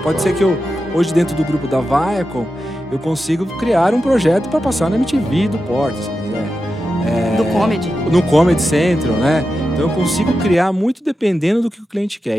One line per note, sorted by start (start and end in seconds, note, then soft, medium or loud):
0.05 0.60 B1 medium
0.05 0.60 G3 medium
0.05 0.60 F4 medium
0.05 0.22 B4 loud
0.05 0.11 B5 loud
0.09 0.62 G4 loud
0.21 0.36 G#4 loud
0.21 0.35 G#5 loud
0.34 0.41 G4 medium
0.34 0.49 G5 loud
0.47 0.55 D#4 medium
0.47 0.53 D#5 loud
0.61 1.19 C2 medium
0.61 1.18 G3 medium
0.61 1.19 D#4 medium
0.61 0.68 F4 medium
0.61 1.18 G4 medium
0.61 0.76 F5 loud
0.75 0.90 G#4 medium
0.75 0.82 G#5 loud
0.90 1.05 G4 medium
0.90 0.96 G5 medium
1.04 1.19 D#4 medium
1.04 1.19 D#5 medium
1.17 1.76 B1 medium
1.17 1.75 G3 medium
1.17 1.75 D4 medium
1.17 1.77 D4 medium
1.17 1.61 F4 medium
1.17 1.61 F5 loud
1.60 1.76 G4 medium
1.60 1.76 G5 medium
1.76 3.27 C2 medium
1.76 2.32 G3 medium
1.76 2.33 D#4 medium
1.76 2.28 D#4 medium
1.76 2.33 F4 medium
1.76 2.33 F5 medium
2.33 3.25 G3 medium
2.33 2.90 D#4 medium
2.33 2.41 D#4 medium
2.33 3.25 D#4 medium
2.33 2.91 D#5 medium
2.61 2.90 G4 medium
2.91 3.19 F4 medium
3.19 3.48 D#4 medium
3.47 3.96 C2 medium
3.47 3.61 D#3 medium
3.47 3.60 D#4 medium
3.47 3.61 D#4 medium
3.47 3.60 C5 medium
3.47 3.60 C6 loud
3.61 3.75 G3 medium
3.61 3.75 C4 medium
3.61 3.75 G4 medium
3.61 3.75 D#5 medium
3.61 3.67 A#5 medium
3.75 3.89 D#3 medium
3.75 3.88 D#4 medium
3.75 3.89 D#4 medium
3.75 3.88 C5 medium
3.75 4.02 G#5 loud
3.88 4.03 G3 medium
3.88 4.03 C4 medium
3.88 4.02 G4 medium
3.88 4.02 D#5 medium
4.02 4.50 C2 medium
4.02 4.51 C2 medium
4.02 4.16 D#3 medium
4.02 4.15 D#4 medium
4.02 4.16 D#4 medium
4.02 4.15 C5 medium
4.02 4.17 G5 medium
4.15 4.30 G3 medium
4.15 4.31 C4 medium
4.15 4.29 G4 medium
4.15 4.30 D#5 medium
4.15 4.30 A#5 loud
4.30 4.44 D#3 medium
4.30 4.44 D#4 medium
4.30 4.44 C5 medium
4.30 4.58 G#5 medium
4.43 4.56 G3 medium
4.43 4.58 C4 medium
4.43 4.57 G4 medium
4.43 4.57 D#5 medium
4.57 5.05 D#2 medium
4.57 4.70 G3 medium
4.57 4.70 D#4 medium
4.57 4.70 A#4 medium
4.57 4.72 G5 medium
4.71 4.85 D#3 medium
4.71 4.85 A#3 medium
4.71 4.85 G4 medium
4.71 4.85 D#5 medium
4.71 4.85 F5 medium
4.84 4.98 G3 medium
4.84 4.98 D#4 medium
4.84 4.99 A#4 medium
4.84 4.98 D#5 loud
4.98 5.12 D#3 medium
4.98 5.12 A#3 medium
4.98 5.12 G4 medium
4.98 5.12 D#5 medium
4.98 5.12 G5 medium
5.12 5.59 G#1 medium
5.12 5.60 G#2 medium
5.12 5.25 G#3 medium
5.12 5.25 D#4 medium
5.12 5.25 C5 medium
5.12 5.17 F5 loud
5.24 5.39 D#3 medium
5.24 5.39 C4 medium
5.24 5.39 G#4 medium
5.24 5.30 D5 medium
5.24 5.40 D#5 medium
5.40 5.53 G#3 medium
5.40 5.53 D#4 medium
5.40 5.53 C5 medium
5.40 5.45 D#5 loud
5.53 5.66 D#3 medium
5.53 5.66 C4 medium
5.53 5.66 G#4 medium
5.53 5.66 D#5 medium
5.53 5.58 F5 medium
5.66 6.14 G#1 medium
5.66 6.14 G#2 medium
5.66 5.79 G#3 medium
5.66 5.79 D#4 medium
5.66 5.79 C5 medium
5.66 6.33 D#5 loud
5.79 5.94 D#3 medium
5.79 5.94 C4 medium
5.79 5.93 G#4 medium
5.79 5.93 D#5 medium
5.94 6.07 G#3 medium
5.94 6.07 D#4 medium
5.94 6.07 C5 medium
6.07 6.21 D#3 medium
6.07 6.21 C4 medium
6.07 6.21 G#4 medium
6.07 6.21 D#5 medium
6.20 6.69 G#1 medium
6.20 6.68 G#2 medium
6.20 6.33 G#3 medium
6.20 6.33 D#4 medium
6.20 6.34 C5 medium
6.34 6.48 D#3 medium
6.34 6.48 C4 medium
6.34 6.49 G#4 medium
6.34 6.49 D#5 medium
6.34 6.39 F5 loud
6.46 6.61 G#3 medium
6.46 6.61 D#4 medium
6.46 6.62 C5 medium
6.46 6.61 G5 loud
6.60 6.74 D#3 medium
6.60 6.75 C4 medium
6.60 6.76 G#4 medium
6.60 6.76 D#5 medium
6.60 6.75 G#5 medium
6.73 7.23 F1 medium
6.73 7.22 F2 medium
6.73 6.87 D3 medium
6.73 6.87 D4 medium
6.73 6.88 D5 medium
6.73 7.00 A#5 loud
6.77 6.89 F4 medium
6.87 7.01 F3 medium
6.87 7.01 F4 medium
6.87 7.03 G#4 medium
6.87 7.03 F5 medium
7.00 7.15 D3 medium
7.00 7.15 D4 medium
7.00 7.15 G#5 loud
7.04 7.17 F4 medium
7.04 7.17 D5 medium
7.14 7.28 F3 medium
7.14 7.28 F4 medium
7.14 7.30 G#4 medium
7.14 7.28 F5 loud
7.14 7.30 F5 medium
7.27 7.77 F1 loud
7.27 7.77 F2 medium
7.27 7.41 D3 medium
7.27 7.41 D4 medium
7.27 7.42 F4 medium
7.27 7.42 D5 medium
7.27 7.42 G5 loud
7.41 7.56 F3 medium
7.41 7.56 F4 medium
7.41 7.55 A#5 loud
7.45 7.58 G#4 medium
7.45 7.58 F5 medium
7.54 7.70 D3 medium
7.54 7.70 D4 medium
7.54 7.69 G#5 loud
7.59 7.71 F4 medium
7.59 7.71 D5 medium
7.69 7.82 F3 medium
7.69 7.83 F4 medium
7.69 7.84 G#4 medium
7.69 7.83 F5 loud
7.69 7.84 F5 medium
7.83 8.31 F1 loud
7.83 8.31 F2 medium
7.83 7.96 F3 medium
7.83 7.96 D4 medium
7.83 7.97 G4 medium
7.83 7.98 D5 medium
7.83 7.97 G5 loud
7.96 8.10 G3 medium
7.96 8.10 B3 medium
7.96 8.11 B4 medium
7.96 8.01 F5 loud
7.96 8.11 F5 medium
8.08 8.24 F3 medium
8.08 8.24 D4 medium
8.08 8.25 G4 medium
8.08 8.25 D5 medium
8.08 8.36 D#5 loud
8.23 8.37 G3 medium
8.23 8.37 B3 medium
8.23 8.38 B4 medium
8.23 8.38 F5 medium
8.36 8.85 D#2 loud
8.36 8.49 D#3 medium
8.36 8.49 D#4 medium
8.36 8.50 D#4 medium
8.36 8.50 C5 medium
8.36 8.50 F5 loud
8.49 8.64 G3 medium
8.49 8.64 C4 medium
8.49 8.64 G4 medium
8.49 8.63 D5 loud
8.49 8.64 D#5 medium
8.62 8.77 D#3 medium
8.62 8.78 D#4 medium
8.62 8.78 C5 medium
8.62 8.68 D#5 loud
8.76 8.91 G3 medium
8.76 8.91 C4 medium
8.76 8.91 G4 medium
8.76 8.90 D5 loud
8.76 8.91 D#5 medium
8.90 9.39 D#2 loud
8.90 9.03 D#3 medium
8.90 9.04 D#4 medium
8.90 9.04 C5 medium
8.90 9.84 D#5 loud
9.05 9.19 G3 medium
9.05 9.19 C4 medium
9.05 9.19 G4 medium
9.05 9.19 D#5 medium
9.17 9.32 D#3 medium
9.17 9.32 D#4 medium
9.17 9.33 C5 medium
9.31 9.46 G3 medium
9.31 9.46 C4 medium
9.31 9.46 G4 medium
9.31 9.46 D#5 medium
9.45 9.94 D#2 loud
9.45 9.94 D#2 medium
9.45 9.58 D#3 medium
9.45 9.58 D#4 medium
9.45 9.58 C5 medium
9.59 9.73 G3 medium
9.59 9.73 C4 medium
9.59 9.73 G4 medium
9.59 9.73 D#5 medium
9.73 9.87 D#3 medium
9.73 9.87 D#4 medium
9.73 9.87 C5 medium
9.87 10.01 G3 medium
9.87 10.00 C4 medium
9.87 10.00 G4 medium
9.87 10.00 D#5 medium
9.87 9.92 G#5 loud
9.99 10.46 F1 loud
9.99 10.47 F2 loud
9.99 10.08 F3 medium
9.99 10.08 D4 medium
9.99 10.07 G#4 medium
9.99 10.07 D5 medium
9.99 10.13 C6 loud
10.14 10.19 A#5 loud
10.25 10.34 F3 medium
10.25 10.34 D4 medium
10.25 10.34 G#4 medium
10.25 10.34 D5 medium
10.25 10.31 G#5 loud
10.39 10.45 F5 loud